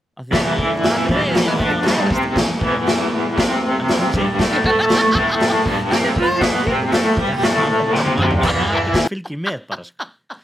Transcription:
0.31 overdriven electric guitar E2 E3, kick, snare, open hi-hat
0.56 overdriven electric guitar E3 E4, kick
0.83 snare, open hi-hat
1.07 overdriven electric guitar E2 E3, kick
1.35 snare, open hi-hat
1.57 overdriven electric guitar D3 D4, kick
1.82 overdriven electric guitar G2 G3, open hi-hat
1.87 snare
2.08 overdriven electric guitar C3 C4, kick
2.35 overdriven electric guitar E2, kick, snare, open hi-hat
2.59 overdriven electric guitar E2 E3, kick
2.87 snare, open hi-hat
3.37 overdriven electric guitar C3 C4, kick, snare, open hi-hat
3.88 snare, open hi-hat
4.14 overdriven electric guitar G2 G3, kick
4.39 overdriven electric guitar A2 A3, kick, snare, open hi-hat
4.63 overdriven electric guitar A3 A4, kick
4.89 snare, open hi-hat
5.15 overdriven electric guitar A2 A3, kick
5.40 snare, open hi-hat
5.65 overdriven electric guitar G2 G3, kick
5.90 overdriven electric guitar C3 C4, snare, open hi-hat
6.16 overdriven electric guitar F3 F4, kick
6.40 overdriven electric guitar B2 B3, kick, snare, open hi-hat
6.67 overdriven electric guitar C3 C4, kick
6.92 overdriven electric guitar A2 A3, snare, open hi-hat
7.17 overdriven electric guitar G3 G4, kick
7.42 overdriven electric guitar A2 A3, snare, open hi-hat
7.93 overdriven electric guitar C3 C4, snare
8.06 high tom
8.18 mid tom
8.31 floor tom
8.42 overdriven electric guitar E2 E3, kick, crash
8.67 overdriven electric guitar E3 E4
8.94 kick, snare, open hi-hat

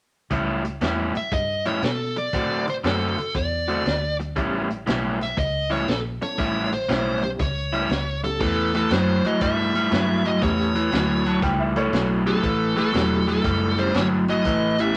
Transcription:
0.30 fingered electric bass C#2, overdriven electric guitar A2 G3 C#4 E4, kick, closed hi-hat
0.65 muted overdriven electric guitar stroke, closed hi-hat
0.81 fingered electric bass E2, overdriven electric guitar A2 G3 C#4 E4, snare, closed hi-hat
1.15 lead electric guitar E5, muted overdriven electric guitar stroke, muted fingered electric bass stroke, closed hi-hat
1.31 fingered electric bass G2, lead electric guitar D#5, muted overdriven electric guitar stroke, kick, closed hi-hat
1.66 overdriven electric guitar A2 G3 C#4 E4, lead electric guitar C#5, closed hi-hat
1.82 fingered electric bass B2, lead electric guitar A4, muted overdriven electric guitar stroke, snare, closed hi-hat
2.16 lead electric guitar D5, muted overdriven electric guitar stroke, closed hi-hat
2.33 fingered electric bass A2, overdriven electric guitar D3 A3 C4 F#4, kick, closed hi-hat
2.67 lead electric guitar C5, muted overdriven electric guitar stroke, closed hi-hat
2.84 fingered electric bass F#2, overdriven electric guitar D3 A3 C4 F#4, lead electric guitar A4, snare, closed hi-hat
3.18 muted overdriven electric guitar stroke, muted fingered electric bass stroke, closed hi-hat
3.35 fingered electric bass E2, lead electric guitar D5, muted overdriven electric guitar stroke, kick, closed hi-hat
3.68 overdriven electric guitar D3 A3 C4 F#4, closed hi-hat
3.85 fingered electric bass D2, muted overdriven electric guitar stroke, snare, closed hi-hat
4.20 muted overdriven electric guitar stroke, closed hi-hat
4.36 fingered electric bass A1, overdriven electric guitar A2 G3 C#4 E4, reed electric piano B3 C#4 E4 G4, kick, closed hi-hat
4.69 muted overdriven electric guitar stroke, closed hi-hat
4.86 fingered electric bass B1, overdriven electric guitar A2 G3 C#4 E4, snare, closed hi-hat
5.20 lead electric guitar E5, muted overdriven electric guitar stroke, snare, closed hi-hat
5.37 fingered electric bass C#2, lead electric guitar D#5, muted overdriven electric guitar stroke, kick, closed hi-hat
5.70 overdriven electric guitar A2 G3 C#4 E4, lead electric guitar C#5, closed hi-hat
5.87 fingered electric bass A#1, lead electric guitar A4, muted overdriven electric guitar stroke, snare, closed hi-hat
6.21 reed electric piano B3 C#4 E4 A4, lead electric guitar C#5, muted overdriven electric guitar stroke, closed hi-hat
6.38 fingered electric bass A1, overdriven electric guitar A2 G3 C#4 E4, kick, closed hi-hat
6.72 lead electric guitar C5, muted overdriven electric guitar stroke, closed hi-hat
6.88 fingered electric bass B1, overdriven electric guitar A2 G3 C#4 E4, snare, closed hi-hat
7.23 reed electric piano B3 C#4 E4 G4, lead electric guitar C5, muted overdriven electric guitar stroke, closed hi-hat
7.39 fingered electric bass C#2, lead electric guitar C#5, muted overdriven electric guitar stroke, kick, snare, closed hi-hat
7.73 overdriven electric guitar A2 G3 C#4 E4, closed hi-hat
7.90 fingered electric bass C#2, muted overdriven electric guitar stroke, snare, closed hi-hat
8.24 reed electric piano A2 B3 C#4 E4 G4, lead electric guitar A4, muted overdriven electric guitar stroke, closed hi-hat
8.40 fingered electric bass E2, overdriven electric guitar A2 E3, lead electric guitar A4, kick, crash
8.74 overdriven electric guitar A2 E3, lead electric guitar A4, closed hi-hat
8.90 fingered electric bass F#2, overdriven electric guitar A2 F#3, lead electric guitar C5, snare, closed hi-hat
9.24 overdriven electric guitar A2 F#3, lead electric guitar D#5, muted fingered electric bass stroke, closed hi-hat
9.41 fingered electric bass G2, overdriven electric guitar A2 G3, lead electric guitar E5, kick, closed hi-hat
9.75 overdriven electric guitar A2 G3, closed hi-hat
9.91 fingered electric bass G2, overdriven electric guitar A2 F#3, snare, closed hi-hat
10.25 overdriven electric guitar A2 F#3, lead electric guitar D#5, closed hi-hat
10.41 fingered electric bass E2, overdriven electric guitar A2 E3, reed electric piano A3 B3 C#4 E4 G4, lead electric guitar C#5, kick, closed hi-hat
10.75 overdriven electric guitar A2 E3, closed hi-hat
10.92 fingered electric bass D2, overdriven electric guitar A2 F#3, snare, closed hi-hat
11.25 overdriven electric guitar A2 F#3, upright piano A5, closed hi-hat
11.42 fingered electric bass C#2, overdriven electric guitar A2 G3, upright piano G5, kick, snare, closed hi-hat
11.59 upright piano E5
11.76 overdriven electric guitar A2 G3, upright piano A4 C#5, closed hi-hat
11.92 fingered electric bass B1, overdriven electric guitar A2 F#3, snare, closed hi-hat
12.26 overdriven electric guitar A2 F#3, reed electric piano A3 B3 C#4 E4 G4, lead electric guitar A4, closed hi-hat
12.43 fingered electric bass A1, overdriven electric guitar A2 E3, kick, closed hi-hat
12.76 overdriven electric guitar A2 E3, lead electric guitar A4, closed hi-hat
12.93 fingered electric bass E1, overdriven electric guitar A2 F#3, reed electric piano A3 B3 C#4 E4 G4, snare, closed hi-hat
13.27 overdriven electric guitar A2 F#3, lead electric guitar A4, closed hi-hat
13.44 fingered electric bass F#1, overdriven electric guitar A2 G3, kick, closed hi-hat
13.78 overdriven electric guitar A2 G3, reed electric piano A3 B3 C#4 E4 G4, lead electric guitar C5, closed hi-hat
13.94 fingered electric bass G1, overdriven electric guitar A2 F#3, lead electric guitar C#5, snare, closed hi-hat
14.28 overdriven electric guitar A2 F#3, lead electric guitar D#5, closed hi-hat
14.45 fingered electric bass A1, overdriven electric guitar A2 E3, kick, closed hi-hat
14.78 overdriven electric guitar A2 E3, reed electric piano A3 B3 C#4 E4 G4, lead electric guitar E5, closed hi-hat

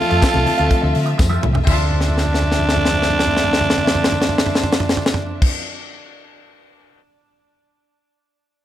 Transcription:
Already playing: string section D3 F3 A3 C4 E5, tenor saxophone F4, violin section A4 A5
0.10 fingered electric bass F2, clean electric guitar C4 F4 A4 E5, closed hi-hat
0.21 clean electric guitar C4 F4 A4 E5, kick, snare, closed hi-hat, tambourine, muted conga
0.34 fingered electric bass C2, muted clean electric guitar stroke, high conga
0.46 muted clean electric guitar stroke, open hi-hat, muted conga, low conga
0.58 fingered electric bass D2, clean electric guitar C4 F4 A4 F5, closed hi-hat
0.70 muted clean electric guitar stroke, kick, closed hi-hat, muted conga
0.82 fingered electric bass D2, muted clean electric guitar stroke
0.95 fingered electric bass D3, open hi-hat
1.06 muted clean electric guitar stroke, closed hi-hat
1.18 fingered electric bass F2, muted clean electric guitar stroke, kick, snare, tambourine
1.29 clean electric guitar C4 F4 A4 E5, high conga
1.42 fingered electric bass C2, muted clean electric guitar stroke, mid tom, muted conga, low conga
1.53 muted clean electric guitar stroke, floor tom, low conga
1.65 fingered electric bass D2, string section D3 F3 A3 C4 E5, clean electric guitar C4 F4 A4, tenor saxophone D4, violin section F4 E5 A5, kick, crash, tambourine, high conga
1.70 clean electric guitar E5
1.91 floor tom
2.01 snare
2.08 floor tom
2.18 snare
2.25 floor tom
2.34 snare
2.42 floor tom
2.52 snare
2.59 floor tom
2.69 snare
2.76 floor tom
2.85 snare
2.93 floor tom
3.02 snare
3.10 floor tom
3.19 snare
3.27 floor tom
3.37 snare
3.44 floor tom
3.53 snare
3.61 floor tom
3.70 snare
3.78 floor tom
3.87 snare
3.95 floor tom
4.04 snare
4.12 floor tom
4.22 snare
4.29 floor tom
4.38 snare
4.46 floor tom
4.55 snare
4.63 floor tom
4.72 snare
4.80 floor tom
4.89 snare
4.97 floor tom
5.06 snare
5.14 floor tom
5.42 kick, crash

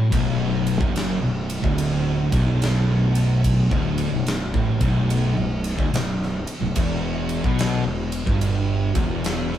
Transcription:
Already playing: distorted electric guitar A2
0.11 fingered electric bass B0, distorted electric guitar B1, string machine F#3 B3 D4, kick, ride
0.67 ride
0.81 fingered electric bass F#1, distorted electric guitar F#2, kick
0.96 snare, ride
1.22 fingered electric bass B0, distorted electric guitar B1
1.50 ride
1.63 fingered electric bass D1, distorted electric guitar D2, kick
1.78 ride
2.32 fingered electric bass B0, distorted electric guitar B1, kick, ride
2.62 snare, ride
3.15 ride
3.44 kick, ride
3.71 fingered electric bass D1, distorted electric guitar D2, kick
3.98 ride
4.12 fingered electric bass B0, distorted electric guitar B1
4.27 snare, ride
4.54 fingered electric bass A1, distorted electric guitar A2, kick
4.80 fingered electric bass B0, distorted electric guitar B1, kick, ride
5.10 ride
5.36 fingered electric bass B0, distorted electric guitar B1
5.64 snare, ride
5.78 fingered electric bass D1, distorted electric guitar D2, kick
5.93 fingered electric bass B0, distorted electric guitar B1, snare, ride
6.23 snare
6.47 ride
6.61 fingered electric bass B0, distorted electric guitar B1
6.75 fingered electric bass E1, distorted electric guitar E2, string machine E3 B3 F#4, kick, ride
7.29 ride
7.44 fingered electric bass B1, distorted electric guitar B2, kick
7.59 snare, ride
7.85 fingered electric bass E1, distorted electric guitar E2
8.12 ride
8.26 fingered electric bass G1, distorted electric guitar G2, kick
8.41 ride
8.95 fingered electric bass E1, distorted electric guitar E2, kick, ride
9.24 snare, ride
9.53 snare

